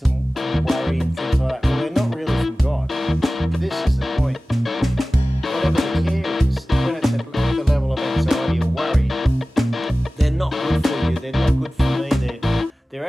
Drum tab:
CC |----------------|----------------|x---------------|----------------|
HH |x-x-x-x-x-x-x-x-|x-o-x-x-x-o-----|--o-x-x-x-o-x-o-|x-o-x-x-x-o-x-o-|
CP |----------------|----------------|----x-------x---|----x-------x---|
SD |----o-------o---|----o-------o-oo|----o-------o---|----o-------o---|
BD |o-------o-o-----|o-------o-o-----|o-------o-o-----|o-------o-o-----|

CC |----------------|
HH |x-o-x-x-x-o-x-o-|
CP |----x-------x---|
SD |----o-------o---|
BD |o-------o-o-----|